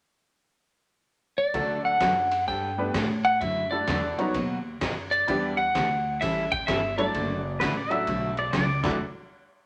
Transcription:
1.38 1.85 D5 medium
1.54 1.99 D2 medium
1.54 1.76 D3 medium
1.54 2.25 F#3 medium
1.54 1.77 F#3 medium
1.54 2.25 A3 medium
1.54 1.77 A3 medium
1.54 2.25 D4 medium
1.54 1.77 D4 medium
1.54 2.26 F#4 medium
1.54 1.77 F#4 medium
1.54 2.26 A4 medium
1.54 kick soft
1.54 ride medium
1.85 2.47 F#5 medium
2.01 2.46 F#2 loud
2.01 2.12 D3 medium
2.01 2.13 F#3 medium
2.01 2.13 A3 medium
2.01 2.13 D4 medium
2.01 2.13 F#4 medium
2.01 kick soft
2.01 snare medium
2.01 hi-hat pedal medium
2.01 ride medium
2.32 ride medium
2.47 2.93 G2 medium
2.47 2.70 G3 medium
2.47 2.70 B3 medium
2.47 2.70 D4 medium
2.47 2.70 A4 medium
2.47 2.91 G5 medium
2.47 kick soft
2.78 2.92 A3 medium
2.78 2.93 B3 medium
2.78 2.93 D4 medium
2.78 2.93 G4 medium
2.78 2.93 B4 medium
2.94 3.40 A2 medium
2.94 3.06 G3 medium
2.94 3.06 B3 medium
2.94 3.07 D4 medium
2.94 3.07 A4 medium
2.94 kick soft
2.94 snare medium
2.94 hi-hat pedal medium
2.94 ride medium
3.25 3.41 F#5 loud
3.41 3.86 F#2 medium
3.41 3.63 D3 medium
3.41 3.63 F#3 medium
3.41 3.64 A3 medium
3.41 3.64 E4 medium
3.41 3.64 F#4 medium
3.41 3.69 E5 loud
3.41 kick soft
3.41 ride medium
3.71 4.15 A3 medium
3.71 4.15 D4 medium
3.71 4.15 E4 medium
3.71 4.15 F#4 medium
3.71 4.16 A4 medium
3.71 4.30 D5 medium
3.87 4.16 E2 loud
3.87 3.99 D3 medium
3.87 4.00 F#3 medium
3.87 4.00 A3 medium
3.87 4.00 E4 medium
3.87 4.00 F#4 medium
3.87 kick soft
3.87 snare medium
3.87 hi-hat pedal medium
3.87 ride medium
4.18 4.33 F#3 medium
4.18 4.33 B3 medium
4.18 4.33 D#4 medium
4.18 4.33 F#4 medium
4.18 4.33 C#5 medium
4.18 muted upright bass stroke soft
4.18 ride soft
4.34 4.80 D#2 medium
4.34 4.57 B2 medium
4.34 4.57 F#3 medium
4.34 4.57 B3 medium
4.34 4.57 D#4 medium
4.34 4.57 F#4 medium
4.34 kick soft
4.34 ride medium
4.81 5.26 F#2 medium
4.81 4.93 B2 medium
4.81 4.93 F#3 medium
4.81 4.93 B3 medium
4.81 4.93 D#4 medium
4.81 4.93 F#4 medium
4.81 kick soft
4.81 snare medium
4.81 hi-hat pedal medium
4.81 ride medium
5.11 5.59 D5 medium
5.11 ride soft
5.27 5.73 E2 medium
5.27 5.50 E3 medium
5.27 5.55 G3 medium
5.27 5.55 B3 medium
5.27 5.50 B3 medium
5.27 5.55 D4 medium
5.27 5.51 D4 medium
5.27 5.55 E4 medium
5.27 5.56 G4 medium
5.27 5.51 G4 medium
5.27 kick soft
5.27 ride medium
5.57 6.22 F#5 loud
5.75 6.20 D2 medium
5.75 5.86 E3 medium
5.75 5.86 B3 medium
5.75 5.87 D4 medium
5.75 5.87 G4 medium
5.75 kick soft
5.75 snare medium
5.75 hi-hat pedal medium
5.75 ride medium
6.21 6.66 A1 medium
6.21 6.43 E3 medium
6.21 6.44 G3 medium
6.21 6.44 C#4 medium
6.21 6.44 E4 medium
6.21 6.44 A4 medium
6.21 6.52 E5 medium
6.21 kick soft
6.21 ride medium
6.52 6.68 G5 loud
6.52 kick medium
6.67 7.13 G1 loud
6.67 6.79 E3 medium
6.67 6.80 G3 medium
6.67 6.80 C#4 medium
6.67 6.80 E4 medium
6.67 6.80 A4 medium
6.67 6.98 E5 loud
6.67 kick soft
6.67 snare medium
6.67 hi-hat pedal medium
6.67 ride medium
6.98 7.12 F#3 medium
6.98 7.12 A3 medium
6.98 7.12 D4 medium
6.98 7.13 E4 medium
6.98 7.13 A4 medium
6.98 8.49 D5 medium
6.98 ride soft
7.14 7.59 F#1 medium
7.14 7.36 D3 medium
7.14 7.36 F#3 medium
7.14 7.37 A3 medium
7.14 7.37 E4 medium
7.14 7.37 F#4 medium
7.14 kick soft
7.14 ride medium
7.60 8.05 A1 medium
7.60 7.72 D3 medium
7.60 7.72 F#3 medium
7.60 7.72 A3 medium
7.60 7.73 E4 medium
7.60 7.73 F#4 medium
7.60 7.75 B4 medium
7.60 kick soft
7.60 snare medium
7.60 hi-hat pedal medium
7.60 ride medium
7.77 7.91 D5 medium
7.90 8.05 F#3 medium
7.90 8.05 A3 medium
7.90 8.05 D4 medium
7.90 8.05 E4 medium
7.90 8.05 F#4 medium
7.90 8.36 E5 medium
7.90 ride soft
8.07 8.52 B1 medium
8.07 8.29 D3 medium
8.07 8.29 F#3 medium
8.07 8.29 A3 medium
8.07 8.29 E4 medium
8.07 8.30 F#4 medium
8.07 kick soft
8.07 ride medium
8.37 8.51 D5 medium
8.37 ride soft
8.52 8.83 C#2 medium
8.52 8.65 D3 medium
8.52 8.65 F#3 medium
8.52 8.65 A3 medium
8.52 8.65 E4 medium
8.52 8.65 F#4 medium
8.52 8.82 D5 medium
8.52 kick soft
8.52 snare medium
8.52 hi-hat pedal medium
8.52 ride medium
8.83 8.98 D2 medium
8.83 8.96 D3 medium
8.83 8.98 F#3 medium
8.83 8.97 F#3 medium
8.83 8.98 A3 medium
8.83 8.97 A3 medium
8.83 8.98 D4 medium
8.83 8.98 E4 medium
8.83 8.97 E4 medium
8.83 8.98 F#4 medium
8.83 8.97 F#4 medium
8.83 8.98 D5 medium
8.83 kick medium
8.83 snare medium
8.83 crash medium

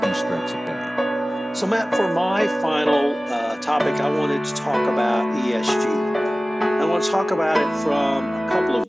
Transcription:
0.02 3.76 B1 medium
0.02 3.76 B2 medium
0.02 0.93 B3 medium
0.02 0.93 D4 medium
0.02 0.93 C#5 loud
0.98 1.87 B3 medium
0.98 1.87 D4 medium
0.98 1.88 C#5 medium
1.92 2.37 B3 medium
1.92 2.37 D4 medium
1.92 2.37 C#5 medium
2.39 2.84 B3 medium
2.39 2.84 D4 medium
2.39 2.84 C#5 medium
2.86 3.75 B3 medium
2.86 3.75 D4 medium
2.86 2.93 C#5 medium
2.93 3.79 D5 medium
3.80 7.52 D2 medium
3.80 7.52 D3 medium
3.80 4.69 A3 loud
3.80 4.69 F#4 medium
3.80 4.70 D5 loud
4.73 5.63 A3 medium
4.73 5.63 F#4 medium
4.73 5.63 B4 loud
5.68 6.12 A3 medium
5.68 6.12 F#4 medium
5.68 6.13 G#4 loud
6.14 6.59 A3 medium
6.14 6.59 F#4 medium
6.14 6.59 D5 medium
6.60 7.51 A3 medium
6.60 7.51 F#4 medium
6.60 7.51 G#4 medium
7.55 8.84 E2 medium
7.55 8.84 E3 medium
7.55 8.46 A3 loud
7.55 8.46 E4 loud
7.55 8.46 B4 loud
8.50 8.84 A3 medium
8.50 8.84 E4 medium
8.50 8.84 F#4 medium

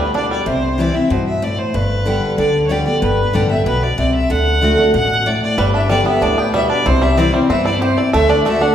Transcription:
0.00 0.26 D2 medium
0.00 0.13 A2 medium
0.00 0.30 G3 medium
0.00 0.11 B3 medium
0.00 0.14 D4 medium
0.00 0.14 B4 loud
0.14 0.45 B2 medium
0.14 0.47 D4 medium
0.14 0.30 D5 medium
0.31 0.47 G3 medium
0.31 0.46 D5 medium
0.46 0.90 C2 loud
0.46 1.07 C3 loud
0.46 0.81 C5 medium
0.78 0.94 E3 medium
0.78 0.94 G3 medium
0.78 0.94 C4 medium
0.78 0.93 E4 loud
0.78 0.97 D5 medium
0.94 1.11 C4 medium
0.94 1.10 E4 medium
0.94 1.12 E5 medium
1.10 1.54 G2 medium
1.10 1.41 B2 medium
1.10 1.26 C5 medium
1.27 1.45 E5 medium
1.42 1.73 A2 medium
1.42 1.60 D5 medium
1.59 1.76 C5 medium
1.74 2.18 G1 loud
1.74 2.35 G2 medium
1.74 2.38 B4 loud
2.05 2.36 D3 medium
2.05 2.37 G3 medium
2.05 2.37 B3 loud
2.05 2.37 G4 medium
2.38 2.82 D2 medium
2.38 2.68 D3 medium
2.38 2.64 D5 medium
2.66 2.85 D3 medium
2.66 2.86 G3 loud
2.66 2.72 C#5 medium
2.71 2.86 B3 medium
2.71 2.84 G4 medium
2.71 2.86 D5 medium
2.86 3.02 B3 medium
2.86 3.01 G4 medium
2.86 3.01 D5 loud
3.02 3.24 G1 loud
3.02 3.63 G2 loud
3.02 3.36 B4 loud
3.33 3.62 A1 medium
3.33 3.49 D3 medium
3.33 3.50 G3 medium
3.33 3.50 B3 loud
3.33 3.48 G4 loud
3.33 3.49 D5 medium
3.49 3.66 B3 medium
3.49 3.65 G4 medium
3.49 3.65 E5 medium
3.66 3.93 B1 medium
3.66 3.97 B2 medium
3.66 3.84 B4 loud
3.83 3.98 D5 medium
3.98 4.25 C2 medium
3.98 4.28 C3 medium
3.98 4.13 D5 loud
4.14 4.32 E5 loud
4.30 4.74 D2 medium
4.30 4.60 D3 loud
4.30 4.94 F#5 loud
4.61 4.77 D3 medium
4.61 4.78 A3 loud
4.61 4.78 D4 medium
4.61 4.76 F#4 loud
4.78 4.94 D4 medium
4.78 4.93 F#4 medium
4.94 5.37 A1 medium
4.94 5.24 B2 medium
4.94 5.28 F#5 loud
5.26 5.56 A2 medium
5.26 5.42 D5 loud
5.42 5.59 D5 loud
5.58 6.01 G1 loud
5.58 6.19 G2 loud
5.58 5.89 G3 medium
5.58 5.74 B4 medium
5.74 6.19 D4 medium
5.74 5.89 E5 loud
5.89 6.05 D3 medium
5.89 6.34 G3 medium
5.89 6.06 G3 medium
5.89 6.06 B3 loud
5.89 6.04 G4 medium
5.89 6.05 D5 loud
6.05 6.37 B3 medium
6.05 6.22 B3 soft
6.05 6.21 G4 medium
6.05 6.24 E5 loud
6.22 6.65 D2 medium
6.22 6.52 A2 medium
6.22 6.67 D4 medium
6.22 6.40 D5 loud
6.38 6.83 B3 medium
6.38 6.54 G5 loud
6.54 6.84 B2 medium
6.54 6.86 G3 medium
6.54 6.69 E5 loud
6.70 6.85 D4 medium
6.70 6.88 D5 loud
6.86 7.29 C2 loud
6.86 7.47 C3 medium
6.86 7.31 E4 medium
6.86 7.03 C5 loud
7.02 7.33 G3 medium
7.02 7.19 E5 loud
7.17 7.33 E3 medium
7.17 7.33 G3 loud
7.17 7.49 C4 medium
7.17 7.34 C4 loud
7.17 7.32 E4 medium
7.17 7.35 D5 loud
7.33 7.78 G3 medium
7.33 7.50 C4 soft
7.33 7.49 E4 medium
7.33 7.49 C5 medium
7.49 7.93 G2 medium
7.49 7.80 B3 medium
7.49 7.94 C4 medium
7.49 7.64 E5 loud
7.65 7.97 E4 medium
7.65 7.80 D5 loud
7.81 8.12 C3 medium
7.81 8.13 G4 medium
7.81 7.98 C5 loud
7.97 8.14 E4 medium
7.97 8.13 D5 loud
8.13 8.57 D2 loud
8.13 8.44 D3 medium
8.13 8.45 A3 medium
8.13 8.31 E5 loud
8.29 8.61 D4 medium
8.29 8.45 D5 medium
8.45 8.61 D3 medium
8.45 8.75 A3 medium
8.45 8.61 A3 medium
8.45 8.62 D4 loud
8.45 8.60 F#4 loud
8.45 8.63 E5 loud
8.61 8.75 D4 medium
8.61 8.75 D4 soft
8.61 8.75 F#4 medium
8.61 8.75 F#5 loud

